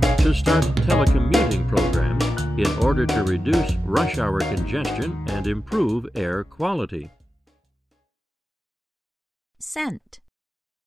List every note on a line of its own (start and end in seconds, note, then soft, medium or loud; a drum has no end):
0.00 0.12 B1 medium
0.00 0.11 G#4 medium
0.00 0.11 C#5 medium
0.00 0.11 F5 medium
0.00 kick medium
0.00 snare loud
0.00 closed hi-hat medium
0.18 0.42 C#2 loud
0.18 kick loud
0.18 snare medium
0.18 closed hi-hat medium
0.46 0.61 D#2 medium
0.46 0.55 G#4 medium
0.46 0.55 C#5 medium
0.46 0.55 D#5 medium
0.46 snare medium
0.46 closed hi-hat medium
0.62 1.00 C2 medium
0.62 closed hi-hat loud
0.62 mid tom medium
0.77 floor tom loud
0.90 0.99 G#4 medium
0.90 0.99 C#5 medium
0.90 0.99 D#5 loud
0.90 closed hi-hat medium
0.90 floor tom medium
1.07 1.44 C#2 loud
1.07 1.74 C#3 medium
1.07 kick loud
1.07 closed hi-hat medium
1.34 1.42 C#4 medium
1.34 1.42 F4 medium
1.34 1.42 G#4 medium
1.34 1.42 B4 medium
1.34 1.42 F5 medium
1.34 snare loud
1.34 closed hi-hat medium
1.51 1.88 B1 medium
1.51 closed hi-hat medium
1.76 1.85 C#4 medium
1.76 1.86 F4 medium
1.76 1.86 G#4 medium
1.76 1.86 B4 medium
1.76 1.86 F5 medium
1.76 kick medium
1.76 snare loud
1.76 closed hi-hat medium
1.93 2.31 A#1 loud
1.93 2.61 A#2 medium
1.93 kick loud
1.93 closed hi-hat loud
2.21 2.37 D6 medium
2.21 snare medium
2.21 closed hi-hat medium
2.37 2.76 D2 medium
2.37 2.63 F#6 medium
2.37 closed hi-hat loud
2.65 3.07 D6 medium
2.65 snare loud
2.65 closed hi-hat medium
2.82 3.19 D#2 loud
2.82 3.49 D#3 medium
2.82 kick loud
2.82 closed hi-hat medium
3.08 3.17 D#4 medium
3.08 3.17 F#4 medium
3.08 3.18 A#4 medium
3.08 3.18 C#5 medium
3.08 3.18 F#5 medium
3.08 snare loud
3.08 closed hi-hat medium
3.26 3.63 F#2 medium
3.26 closed hi-hat medium
3.52 3.61 D#4 medium
3.52 3.61 F#4 medium
3.52 3.61 A#4 medium
3.52 3.61 C#5 medium
3.52 3.61 F#5 medium
3.52 kick loud
3.52 snare loud
3.52 closed hi-hat medium
3.69 4.07 F2 medium
3.69 kick loud
3.69 closed hi-hat loud
3.96 4.05 D#4 medium
3.96 4.05 F#4 medium
3.96 4.05 A#4 medium
3.96 4.05 C#5 medium
3.96 4.05 F#5 medium
3.96 snare loud
3.96 closed hi-hat medium
4.13 4.51 D#2 loud
4.13 closed hi-hat loud
4.40 4.49 D#4 medium
4.40 4.49 F#4 medium
4.40 4.49 A#4 medium
4.40 4.49 C#5 medium
4.40 4.49 F5 loud
4.40 snare loud
4.40 closed hi-hat medium
4.57 4.95 G#1 loud
4.57 5.24 G#2 medium
4.57 kick loud
4.57 closed hi-hat medium
4.85 4.93 D#4 medium
4.85 4.93 F#4 medium
4.85 4.93 G#4 medium
4.85 4.93 C5 medium
4.85 4.93 F#5 loud
4.85 snare loud
4.85 closed hi-hat medium
5.01 5.38 D#2 medium
5.01 closed hi-hat medium
5.28 5.36 D#4 medium
5.28 5.37 F#4 medium
5.28 5.37 G#4 medium
5.28 5.37 C5 medium
5.28 5.37 G#5 loud
5.28 kick loud
5.28 snare loud
5.28 closed hi-hat medium
5.44 5.82 C2 loud
5.44 kick loud
5.44 closed hi-hat medium
5.71 5.80 D#4 medium
5.71 5.80 F#4 medium
5.71 5.80 G#4 medium
5.71 5.80 C5 medium
5.71 5.80 D#5 medium
5.71 snare loud
5.71 closed hi-hat medium
5.89 6.26 C2 loud
5.89 closed hi-hat loud
6.16 6.24 D#4 medium
6.16 6.24 F#4 medium
6.16 6.24 G#4 medium
6.16 6.24 C5 medium
6.16 6.24 D#5 loud
6.16 snare loud
6.16 closed hi-hat medium
6.32 6.70 C#2 loud
6.32 7.00 C#3 medium
6.32 kick loud
6.32 closed hi-hat medium
6.59 6.68 G#4 medium
6.59 6.68 C#5 medium
6.59 6.68 F5 medium
6.59 snare loud
6.59 closed hi-hat medium
6.76 7.14 B1 medium
6.76 closed hi-hat medium
7.03 7.11 G#4 medium
7.03 7.12 C#5 medium
7.03 7.12 F5 loud
7.03 kick loud
7.03 snare loud
7.03 closed hi-hat medium
7.20 7.58 C#2 medium
7.20 kick loud
7.20 closed hi-hat medium
7.47 7.55 G#4 medium
7.47 7.56 C#5 medium
7.47 7.56 G#5 medium
7.47 snare loud
7.47 closed hi-hat medium
7.63 8.01 C2 loud
7.63 closed hi-hat loud
7.91 8.00 G#4 medium
7.91 8.00 C#5 medium
7.91 8.00 G#5 loud
7.91 snare loud
7.91 closed hi-hat medium